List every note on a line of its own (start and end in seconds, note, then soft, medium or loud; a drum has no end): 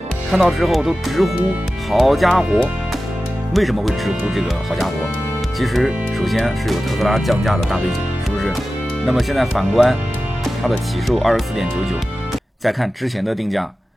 0.00 0.11 C2 medium
0.00 0.10 C3 medium
0.00 0.11 E3 medium
0.00 0.10 A3 medium
0.00 0.14 A#3 medium
0.00 0.11 C4 medium
0.00 0.11 D4 medium
0.00 0.13 D4 medium
0.00 0.10 E4 medium
0.00 0.13 E4 medium
0.00 0.11 A4 medium
0.00 0.13 D5 medium
0.10 0.70 F1 medium
0.10 0.84 A3 medium
0.10 0.85 F4 medium
0.10 0.85 G4 medium
0.10 0.85 C5 medium
0.10 0.85 E5 medium
0.10 kick medium
0.10 crash medium
0.14 1.03 A3 medium
0.14 1.03 C4 medium
0.14 0.43 F4 medium
0.43 0.75 G4 medium
0.43 ride soft
0.74 1.03 E1 medium
0.74 1.07 A4 medium
0.74 kick medium
0.74 ride medium
1.05 1.64 A1 loud
1.05 1.96 A2 medium
1.05 1.79 A3 medium
1.05 1.79 C#4 medium
1.05 1.96 C#4 medium
1.05 1.79 E4 medium
1.05 1.96 E4 medium
1.05 1.80 G4 medium
1.05 1.65 A4 loud
1.05 1.80 C#5 medium
1.05 snare loud
1.05 clap medium
1.05 ride medium
1.38 ride soft
1.68 1.97 E1 medium
1.68 2.01 G4 medium
1.68 kick loud
1.68 ride medium
2.00 2.58 F1 loud
2.00 2.73 A3 medium
2.00 3.53 A3 medium
2.00 3.53 C4 medium
2.00 2.73 D4 medium
2.00 3.57 F4 loud
2.00 2.74 F4 medium
2.00 2.74 C5 loud
2.00 2.74 E5 medium
2.00 kick medium
2.00 ride medium
2.31 ride soft
2.62 2.91 E1 medium
2.62 ride medium
2.93 3.84 A2 medium
2.93 3.67 A3 medium
2.93 3.67 C4 medium
2.93 3.68 G4 medium
2.93 3.01 B4 medium
2.93 3.67 E5 medium
2.93 snare loud
2.93 clap medium
2.93 ride medium
3.01 3.71 C5 medium
3.26 ride soft
3.56 3.85 A1 medium
3.56 kick loud
3.56 ride medium
3.87 4.46 A#1 loud
3.87 4.78 C3 medium
3.87 4.61 A3 medium
3.87 4.79 A3 medium
3.87 3.94 C4 medium
3.87 4.79 D4 medium
3.87 4.47 F4 loud
3.87 4.62 A4 medium
3.87 4.62 C5 loud
3.87 4.61 E5 medium
3.87 kick loud
3.87 ride medium
3.94 4.64 D4 medium
4.19 ride soft
4.49 4.79 A1 medium
4.49 4.80 A4 loud
4.49 kick medium
4.49 ride medium
4.80 5.40 D2 medium
4.80 5.55 A#3 medium
4.80 5.72 C4 medium
4.80 5.54 D4 medium
4.80 5.72 D4 medium
4.80 5.55 E4 medium
4.80 5.71 A4 loud
4.80 5.55 A4 medium
4.80 4.88 C#5 medium
4.80 snare loud
4.80 clap medium
4.80 ride medium
4.88 5.59 D5 medium
5.14 ride soft
5.44 5.73 G#1 medium
5.44 kick medium
5.44 ride medium
5.75 6.34 A1 medium
5.75 6.66 A2 medium
5.75 6.49 A3 medium
5.75 6.49 C4 medium
5.75 6.66 C4 medium
5.75 6.66 E4 medium
5.75 6.49 E4 medium
5.75 6.65 G4 loud
5.75 6.50 G4 medium
5.75 6.50 C5 loud
5.75 kick loud
5.75 ride medium
6.07 ride soft
6.39 6.67 G1 medium
6.39 ride medium
6.69 7.28 C2 loud
6.69 7.60 C3 medium
6.69 7.43 A#3 medium
6.69 7.60 A#3 medium
6.69 7.43 D4 medium
6.69 7.44 E4 medium
6.69 7.60 E4 medium
6.69 7.37 G4 loud
6.69 7.44 G4 medium
6.69 7.44 C5 medium
6.69 snare medium
6.69 clap medium
6.86 snare medium
7.01 high tom medium
7.17 mid tom medium
7.32 7.61 E1 medium
7.32 mid tom medium
7.48 floor tom medium
7.62 8.22 F1 loud
7.62 8.37 A3 medium
7.62 8.55 A3 medium
7.62 8.37 C4 medium
7.62 8.37 D4 medium
7.62 8.55 D4 medium
7.62 8.57 F4 medium
7.62 8.37 F4 medium
7.62 8.23 F4 loud
7.62 7.70 B4 medium
7.62 9.49 C5 medium
7.62 9.50 D5 medium
7.62 9.48 A5 medium
7.62 kick loud
7.62 crash medium
7.71 8.41 C5 medium
7.95 ride soft
8.26 8.59 A4 loud
8.26 kick medium
8.26 ride medium
8.56 9.16 D2 loud
8.56 9.48 D3 medium
8.56 9.31 A3 medium
8.56 9.31 C4 medium
8.56 9.49 C4 medium
8.56 9.31 D4 medium
8.56 9.31 F#4 medium
8.56 9.49 F#4 medium
8.56 9.17 A4 loud
8.56 8.65 B4 medium
8.56 9.51 F#5 medium
8.56 snare loud
8.56 clap medium
8.56 ride medium
8.65 9.35 C5 medium
8.90 ride soft
9.20 9.49 F#1 medium
9.20 9.53 G4 loud
9.20 kick loud
9.20 ride medium
9.49 10.10 G1 loud
9.49 10.42 G2 medium
9.49 10.25 A#2 medium
9.49 10.25 G3 medium
9.49 11.05 A3 medium
9.49 10.25 D4 medium
9.49 10.25 F4 medium
9.49 11.37 G4 medium
9.49 10.26 A4 medium
9.49 11.37 F5 medium
9.49 11.37 G5 medium
9.49 11.36 A5 medium
9.49 kick loud
9.49 ride medium
9.53 11.05 A#3 medium
9.53 11.09 F4 medium
9.83 ride soft
10.14 10.43 F1 medium
10.14 ride medium
10.44 11.05 A#1 medium
10.44 11.19 G3 medium
10.44 10.51 A3 medium
10.44 11.19 D4 medium
10.44 11.19 F4 medium
10.44 11.19 A4 medium
10.44 snare loud
10.44 clap medium
10.44 ride medium
10.51 11.22 A#2 medium
10.77 ride medium
11.07 11.37 A1 medium
11.07 kick loud
11.07 ride medium
11.39 11.98 A#1 loud
11.39 12.30 C3 medium
11.39 12.31 A3 medium
11.39 12.13 C4 medium
11.39 12.13 D4 medium
11.39 12.31 D4 medium
11.39 12.14 F4 medium
11.39 11.99 F4 medium
11.39 12.13 A4 medium
11.39 12.33 A4 medium
11.39 12.14 C5 medium
11.39 12.38 D5 medium
11.39 12.32 A5 medium
11.39 12.33 C6 medium
11.39 kick medium
11.39 ride medium
11.71 ride soft
12.02 12.31 A1 medium
12.02 12.34 A4 loud
12.02 kick medium
12.02 ride medium
12.33 12.38 B1 loud
12.33 12.38 B2 medium
12.33 12.38 G#3 medium
12.33 12.38 B3 medium
12.33 12.38 D4 medium
12.33 12.38 F4 medium
12.33 12.38 B4 medium
12.33 12.38 B5 medium
12.33 snare loud
12.33 clap medium
12.33 ride medium